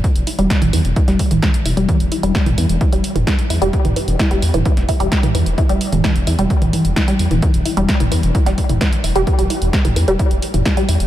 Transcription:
<<
  \new Staff \with { instrumentName = "Synth arpeggio sound" } { \clef bass \time 4/4 \key e \minor \tempo 4 = 130 e16 r16 e'16 g16 r16 e16 e16 r16 e'16 g16 r16 e16 e16 r16 e'16 g16 | e16 r16 e'16 g16 r16 e16 e16 r16 e'16 g16 r16 e16 e16 r16 e'16 g16 | r16 e16 e16 r16 e'16 g16 r16 e16 e16 r16 e'16 g16 r16 e16 e16 r16 | e'16 g16 r16 e16 e16 r16 e'16 g16 r16 e16 e16 r16 e'16 g16 r16 e16 |
e16 r16 e'16 g16 r16 e16 e16 r16 e'16 g16 r16 e16 e16 r16 e'16 g16 | e16 g16 e'16 r8 e16 e16 g16 e'16 r8 e16 e16 g16 e'16 r16 | }
  \new Staff \with { instrumentName = "Detuned saw bass" } { \clef bass \time 4/4 \key e \minor r16 e,,16 r16 e,,16 r16 e,,16 e,16 e,,16 r16 e,,16 r16 e,,16 r8 e,,16 e,,16 | r16 e,,16 r16 e,,16 r16 e,,16 e,16 e,,16 r16 e,,16 r16 e,,16 r8 e,16 e,,16 | r16 e,,16 r16 e,,16 r16 e,,16 e,16 e,,16 r16 e,,16 r16 e,,16 r8 e,16 e,,16 | r16 e,,16 r16 e,,16 r16 e,,16 e,16 e,,16 r16 e,,16 r16 e,,16 r8 e,16 e,,16 |
r16 e,,16 r16 e,,16 r16 e,,16 e,16 e,,16 r16 e,,16 r16 e,,16 r8 e,,16 e,,16 | r16 e,,16 r16 e,,16 r16 e,,16 e,16 e,,16 r16 e,,16 r16 e,,16 r8 e,16 e,,16 | }
  \new DrumStaff \with { instrumentName = "Drums" } \drummode { \time 4/4 <hh bd>16 hh16 hho16 hh16 <hh bd sn>16 <hh toml>16 hho16 hh16 <hh bd>16 <hh sn>16 <hho bd>16 <hh toml>16 <hh bd sn>16 hh16 hho16 hh16 | <hh bd>16 hh16 hho16 hh16 <hh bd sn>16 <hh toml>16 hho16 hh16 <hh bd>16 hh16 hho16 <hh toml>16 <hh bd sn>16 hh16 hho16 hh16 | <hh bd>16 <hh toml>16 hho16 hh16 <hh bd sn>16 hh16 hho16 <hh toml>16 <hh bd>16 <hh sn>16 <hho bd>16 hh16 <hh bd sn>16 <hh toml>16 hho16 hh16 | <hh bd>16 hh16 hho16 <hh toml>16 <hh bd sn>16 hh16 hho16 hh16 <hh bd>16 <hh toml>16 hho16 hh16 <hh bd sn>16 hh16 hho16 <hh toml>16 |
<hh bd>16 hh16 hho16 hh16 <hh bd sn>16 <hh toml>16 hho16 hh16 <hh bd>16 <hh sn>16 <hho bd>16 <hh toml>16 <hh bd sn>16 hh16 hho16 hh16 | <hh bd>16 hh16 hho16 hh16 <hh bd sn>16 <hh toml>16 hho16 hh16 <hh bd>16 hh16 hho16 <hh toml>16 <hh bd sn>16 hh16 hho16 hh16 | }
>>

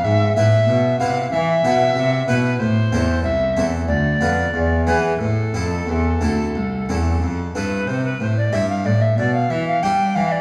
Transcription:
<<
  \new Staff \with { instrumentName = "Recorder" } { \time 4/4 \key a \minor \tempo 4 = 92 e''8 e''4 f''8 e''4. b'8 | c''4 e''8. r16 d''4. b'8 | a'2.~ a'8 b'8 | \key c \major c''16 b'16 c''16 d''16 e''16 f''16 d''16 e''16 d''16 f''16 e''16 f''16 g''8 f''16 d''16 | }
  \new Staff \with { instrumentName = "Harpsichord" } { \time 4/4 \key a \minor r8 <b e' b'>4 <b e' b'>8 r8 <b e' b'>4 <b e' b'>8 | r8 <c' e' a'>4 <c' e' a'>8 r8 <b f' b'>8 r8 <b e' gis'>8 | r8 <c' e' a'>4 <c' e' a'>8 r8 <c' e' a'>4 <c' e' a'>8 | \key c \major r4 <e' g'>4 r4 <d' g'>4 | }
  \new Staff \with { instrumentName = "Harpsichord" } { \clef bass \time 4/4 \key a \minor gis,8 a,8 b,8 c8 e8 b,8 c8 b,8 | a,8 e,8 c,8 e,8 d,8 f,8 e,8 e8 | a,8 f,8 e,8 d,8 c,8 e,8 f,8 g,8 | \key c \major c8 a,8 g,8 a,8 b,8 e8 g8 e8 | }
  \new Staff \with { instrumentName = "Cello" } { \clef bass \time 4/4 \key a \minor gis,8 a,8 b,8 c8 e8 b,8 c8 b,8 | a,8 e,8 c,8 e,8 d,8 f,8 e,8 e8 | a,8 f,8 e,8 d,8 c,8 e,8 f,8 g,8 | \key c \major c8 a,8 g,8 a,8 b,8 e8 g8 e8 | }
>>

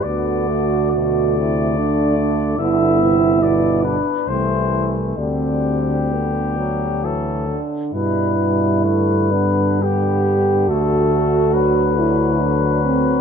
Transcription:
<<
  \new Staff \with { instrumentName = "Cornet" } { \time 3/4 \key g \major \tempo 4 = 69 d''4 d''2 | e''4 d''8 b'8 c''8 r8 | g'2 a'8 r8 | b'4 b'4 g'4 |
a'4 b'2 | }
  \new Staff \with { instrumentName = "French horn section" } { \time 3/4 \key g \major fis'4. e'8 d'8 d'8 | e'4. d'8 c'4 | c'4 b4 r8 d'8 | e'4. d'8 g'4 |
fis'4. e'8 d'8 c'8 | }
  \new Staff \with { instrumentName = "Euphonium" } { \time 3/4 \key g \major b8 a8 a2 | b4 b8 r8 a8 a8 | g2 fis8 r8 | g4 a8 b8 b4 |
a4 fis8 fis4. | }
  \new Staff \with { instrumentName = "Trombone" } { \clef bass \time 3/4 \key g \major d4 b,8 c8 d4 | d8 c8 b,8 r8 e4 | d4 d8 fis8 e8 d8 | b,8 b,8 d2~ |
d2. | }
  \new Staff \with { instrumentName = "Tuba" } { \clef bass \time 3/4 \key g \major d,2. | g,,4. r8 c,4 | d,2~ d,8 r8 | g,2. |
d,2. | }
>>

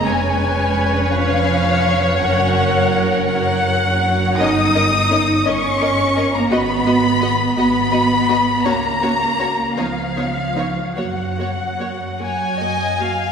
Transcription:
<<
  \new Staff \with { instrumentName = "Violin section" } { \time 6/8 \key fis \major \tempo 4. = 56 gis''4. eis''4. | fis''4. fis''4. | dis'''4. cis'''4~ cis'''16 ais''16 | b''4. b''4. |
ais''4. eis''4. | fis''2~ fis''8 r8 | }
  \new Staff \with { instrumentName = "Violin section" } { \time 6/8 \key fis \major << { cis''2.~ | cis''2. | dis''8 dis''8 dis''8 dis''8 dis''8 dis''8 | dis''8 dis''8 dis''8 dis''8 dis''8 dis''8 |
cis''8 cis''8 cis''8 cis''8 cis''8 cis''8 | cis''8 cis''8 cis''8 gis''4. | } \\ { r2. | r2. | r2. | r2. |
r2. | r4. cis''8 dis''8 eis''8 | } >> }
  \new Staff \with { instrumentName = "Viola section" } { \time 6/8 \key fis \major << { b'2. | ais'2. | ais'8 ais'8 ais'8 ais'8 ais'8 ais'8 | fis'8 fis'8 fis'8 fis'8 fis'8 fis'8 |
fis'8 fis'8 fis'8 dis'8 dis'8 dis'8 | fis'8 fis'8 fis'8 fis'8 fis'8 fis'8 | } \\ { cis'2.~ | cis'2. | cis'8 cis'8 cis'8 cis'8 cis'8 cis'8 | b8 b8 b8 b8 b8 b8 |
cis'8 cis'8 cis'8 b8 b8 b8 | ais8 ais8 ais8 ais8 ais8 ais8 | } >> }
  \new Staff \with { instrumentName = "Cello section" } { \time 6/8 \key fis \major gis4. eis4. | fis4. fis4. | dis'4. cis'4~ cis'16 ais16 | b4. b4. |
ais4. eis4. | fis2~ fis8 r8 | }
  \new Staff \with { instrumentName = "Double bass section" } { \clef bass \time 6/8 \key fis \major eis,,2. | fis,,2. | g,,4. g,,4. | gis,,4. gis,,4. |
cis,4. cis,4. | fis,4. fis,4. | }
>>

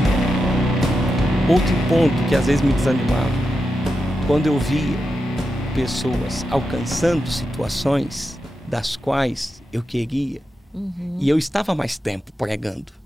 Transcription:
<<
  \new Staff \with { instrumentName = "Pipe organ" } { \clef bass \time 4/4 \key b \minor \tempo 4 = 79 << { b1 | a1 | r1 | r1 | } \\ { <d fis>1~ | <d fis>1 | r1 | r1 | } >> }
  \new Staff \with { instrumentName = "Distorted electric guitar" } { \clef bass \time 4/4 \key b \minor <b,, fis, b,>2 <b,, fis, b,>2 | <b,, fis, b,>2 <b,, fis, b,>2 | <b,, fis, b,>2 <b,, fis, b,>2 | <b,, fis, b,>2 <b,, fis, b,>2 | }
  \new Staff \with { instrumentName = "Distorted electric guitar" } { \clef bass \time 4/4 \key b \minor <b,, fis, b,>2.~ <b,, fis, b,>8 <b,, fis, b,>8 | <b,, fis, b,>2.~ <b,, fis, b,>8 <b,, fis, b,>8 | <b,, fis, b,>2.~ <b,, fis, b,>8 <b,, fis, b,>8 | <b,, fis, b,>2.~ <b,, fis, b,>8 <b,, fis, b,>8 | }
  \new Staff \with { instrumentName = "Fingered electric bass" } { \clef bass \time 4/4 \key b \minor b,,,8 b,,,8 d,,8 fis,,8 g,,8 a,,8 g,,4 | fis,,4 fis,,4 fis,,4 fis,,4 | b,,,8 b,,,8 d,,8 fis,,8 g,,8 a,,8 g,,4 | fis,,4 fis,,4 fis,,4 fis,,4 | }
  \new DrumStaff \with { instrumentName = "Drums" } \drummode { \time 4/4 <hho bd>4 <hho sn>8 bd8 <hho bd>4 <hho sn>8 bd8 | <hho bd>4 <hho sn>8 bd8 <hho bd>4 <hho sn>8 bd8 | <hho bd>4 <hho sn>8 bd8 <hho bd>4 <hho sn>8 bd8 | <hho bd>4 <hho sn>8 bd8 <hho bd>4 <hho sn>8 sn16 tomfh16 | }
>>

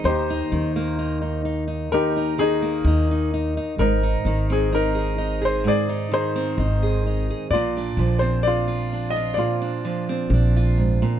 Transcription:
<<
  \new Staff \with { instrumentName = "Grand piano" } { \time 4/4 \key ees \major \tempo 4 = 64 << { c''4. r8 bes'8 aes'4 r8 | bes'8. aes'16 bes'8. c''16 d''8 c''4 r8 | d''8. c''16 d''8. ees''16 d''4. r8 | } \\ { <ees' g'>2 <ees' g'>8 ees'4. | ees'4 ees'4 aes'8 <ees' aes'>4. | f'4 f'4 f'2 | } >> }
  \new Staff \with { instrumentName = "Steel-string acoustic guitar" } { \time 4/4 \key ees \major << { ees'16 ees'8 bes16 ees'16 ees'16 ees'16 ees'8 ees'8 bes16 ees'16 ees'16 ees'16 ees'16 | r16 ees'8 c'16 ees'16 aes'16 ees'16 aes'8 ees'8 c'16 ees'16 aes'16 ees'16 aes'16 | r16 d'8 c'16 d'16 f'16 d'16 f'8 d'8 c'16 d'16 f'8. | } \\ { <ees, ees>8 ees4. ees,8 ees4. | aes,8 ees4. aes,8 ees4. | bes,8 f4. bes,8 f4 aes,16 bes,16 | } >> }
  \new Staff \with { instrumentName = "Upright bass" } { \clef bass \time 4/4 \key ees \major ees,8 ees,2 r8 ees,4 | aes,,8 aes,,2 r8 aes,,4 | bes,,8 bes,,2 r8 bes,,4 | }
>>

